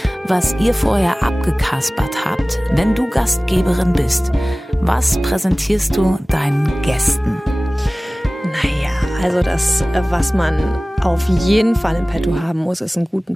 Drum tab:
HH |--o-p-x---x---x-|--o-p-x---x---x-|--x---x---x---x-|--x---o-p-x-----|
SD |----o-------o---|----o-------o---|-o--o-------o---|----o----------o|
BD |o-o-o-o-o-o-o-o-|o-o-o-o-o-o-o-o-|o-o-o-o-o-o-o-o-|o-o-o-o-o-o-o---|